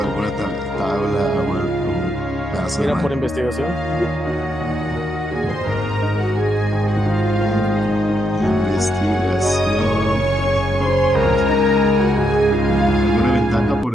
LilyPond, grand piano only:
\new Staff \with { instrumentName = "Grand piano" } { \clef bass \time 4/4 \key des \major \tempo 4 = 87 des,8 ees'8 f'8 aes,8 ees'8 aes,8 f'8 aes,8 | ees,8 ees'8 bes'8 bes,8 ees'8 bes,8 bes'8 bes,8 | aes,8 ees'8 aes'8 ees8 ees'8 ees8 aes'8 ees8 | ges,8 bes8 aes'8 des8 bes8 des8 aes'8 des8 |
des,8 ees'8 aes'8 aes,8 ees'8 aes,8 aes'8 aes,8 | }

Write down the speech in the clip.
alguna tab- tabla o, o pedazo Mira por investigación. Eh, investigación. A ver, vamos a ver. ¿Alguna ventaja por